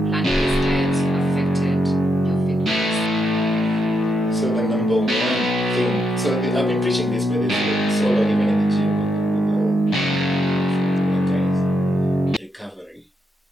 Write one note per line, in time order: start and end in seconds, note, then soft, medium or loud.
0.00 0.22 G#2 medium
0.00 0.23 D#3 medium
0.00 0.24 G#3 medium
0.24 2.65 F#2 medium
0.24 2.65 C#3 medium
0.24 2.66 F#3 medium
2.67 5.07 A2 medium
2.67 5.07 E3 medium
2.67 5.08 A3 medium
5.08 7.48 B2 medium
5.08 7.53 F#3 medium
5.08 7.50 B3 medium
7.50 9.90 G#2 medium
7.50 9.91 D#3 medium
7.50 9.92 G#3 medium
9.92 12.32 F#2 medium
9.92 12.32 C#3 medium
9.92 12.33 F#3 medium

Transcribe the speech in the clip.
plant based diet affected your fitness? So the number one thing. So the, I've been preaching this by the for so long, even in the gym with with all my my friends. I'm like, guys, recovery